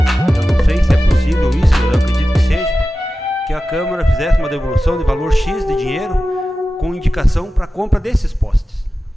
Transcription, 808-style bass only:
Already playing: B1
0.18 F#3
0.28 F#2
0.49 B1
0.90 B1
1.11 B1
1.63 B1
1.94 B1
2.35 B1

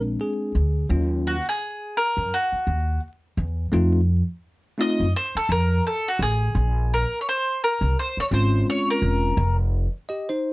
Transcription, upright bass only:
Already playing: A#1
0.55 D2
0.90 D#2
2.17 F#2
2.52 muted upright bass stroke
2.67 D#2
3.37 E2
3.73 F2
5.00 F#2
5.35 muted upright bass stroke
5.49 F2
6.19 A1
6.55 A#1
7.81 C2
8.17 muted upright bass stroke
8.31 G#1
9.02 E1
9.37 F1

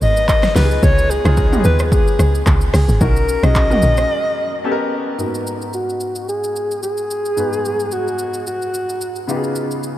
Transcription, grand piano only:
Already playing: B3 D#4 F#4 A#4 C#5
0.55 B3 D#4 F4 G4
0.63 G#4
1.25 B3 D#4 F4 G#4
1.52 B3 D#4 F4 G4
1.59 G#4
3.00 C#4 D#4 F#4 A#4
3.43 C#4 D#4 F#4 G#4
3.70 C#4 D#4 F#4 A#4
4.64 B3 C#4 G4 A4
4.72 A#4
5.18 G#2 A#3 D#4 F#4 A#4
5.25 B3
7.36 G#2 B3 D#4 F#4 B4
9.27 C#3 B3 D#4 F4 G4
9.36 G#4

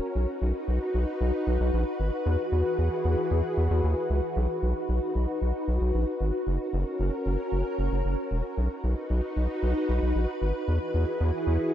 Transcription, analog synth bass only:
0.15 B1
0.42 B1
0.68 B1
0.94 B1
1.21 B1
1.47 B1
1.60 B1
1.73 A#1
2.00 G#1
2.26 E2
2.52 E2
2.79 E2
3.05 E2
3.31 E2
3.57 E2
3.71 E2
3.84 D#2
4.10 C#2
4.36 B1
4.63 B1
4.89 B1
5.15 B1
5.42 B1
5.68 B1
5.81 B1
5.94 A#1
6.21 G#1
6.47 F#1
6.73 F#1
7.00 F#1
7.26 F#1
7.52 F#1
7.79 F#1
7.92 F#1
8.05 F#1
8.31 E1
8.58 B1
8.84 B1
9.10 B1
9.37 B1
9.63 B1
9.89 B1
10.02 B1
10.15 A#1
10.42 G#1
10.68 E2
10.94 E2
11.21 E2
11.47 E2

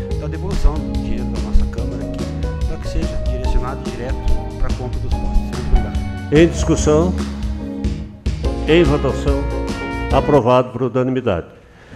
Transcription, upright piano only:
0.10 G#4
0.75 G#3 A#3 C#4
1.77 F#3 A#3 B3 C#4
2.01 D#5
2.21 C#5
2.44 B4
2.85 C#5
3.03 D#5
3.27 D#5
3.44 G3 A3 D#4 A5
4.29 G3 A3 D#4
5.12 F#3 G#3 D4 G#5
5.75 F#3 G#3 D4 F#5
6.35 E5
6.53 E5
6.58 D#5
6.77 G#3 A#3 C#4
7.60 G#3 A#3 C#4
8.43 A#2 A#3 C#4 F4 G#4 C5
8.77 A#3 C#4 F4 G#4 C5
9.09 A#3 C#4 F4 G#4 C5
9.51 A#3 C#4 F4 G#4 C5
9.80 A#3 C#4 F4 G#4 C#5
10.11 B2 G#3 D4 F4 G4 B4

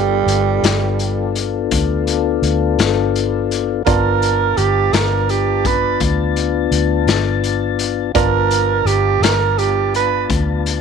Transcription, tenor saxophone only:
Already playing: G3
3.85 A#4
4.57 G4
4.93 A#4
5.30 G4
5.66 B4
8.15 A#4
8.86 G4
9.23 A#4
9.58 G4
9.96 B4

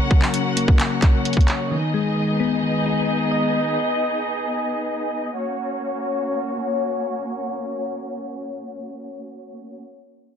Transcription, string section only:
Already playing: C#4 F#4 A#4 F#5
1.71 B3 D#4 G#4 D#5
5.37 A#3 C#4 F#4 C#5

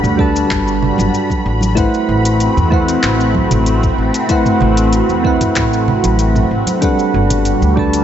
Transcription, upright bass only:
0.04 D2
0.50 G1
0.98 G1
1.46 A1
2.09 A1
2.57 E2
3.04 A1
3.52 A1
3.98 A1
4.61 A1
5.10 E2
5.56 A1
6.05 A1
6.51 A1
7.14 G1
7.62 D2

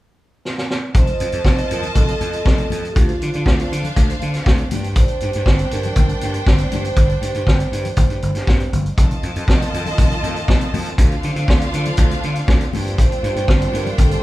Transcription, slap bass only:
0.95 F1
1.20 F2
1.33 F2
1.45 F1
1.70 F2
1.96 F1
2.21 F2
2.46 F1
2.71 F2
2.96 D2
3.22 D3
3.35 D3
3.46 D2
3.72 D3
3.97 D2
4.22 D3
4.46 D2
4.72 G2
5.22 G2
5.35 G2
5.46 G1
5.72 G2
5.96 G1
6.22 G2
6.47 G1
6.72 G2
6.97 G1
7.21 G2
7.35 G2
7.47 G1
7.72 G2
7.97 G1
8.09 G2
8.23 G1
8.34 G2
8.47 G2
8.73 G1
8.98 F1
9.23 F2
9.36 F2
9.48 F1
9.74 F2
9.98 F1
10.23 F2
10.48 F1
10.73 F2
10.99 D2
11.24 D3
11.36 D3
11.48 D2
11.74 D3
11.98 D2
12.24 D3
12.48 D2
12.74 G2
13.23 G2
13.36 G2
13.48 G1
13.73 G2
13.98 G1

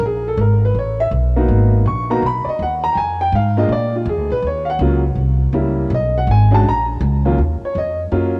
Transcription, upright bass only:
0.00 A#1
0.37 G#1
0.75 A1
1.11 B1
1.48 G#1
1.86 A#1
2.22 B1
2.46 muted upright bass stroke
2.59 D#2
2.95 F2
3.32 G#2
3.69 A#2
4.05 F2
4.18 D2
4.30 A#1
4.42 D#2
4.79 C#2
5.15 C2
5.53 C#2
5.90 B1
6.27 G#1
6.63 A#1
7.01 C#2
7.38 D#2
7.62 muted upright bass stroke
7.75 F2
8.11 F#2

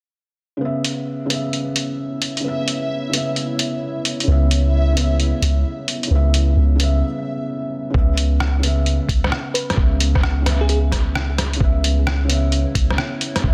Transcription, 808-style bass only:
4.28 C#2
5.42 C#2
6.10 C#2
6.56 C#2
7.95 C#2
9.09 C#2
9.77 C#2
10.23 C#2
11.60 C#2
12.75 C#2
13.44 C#2

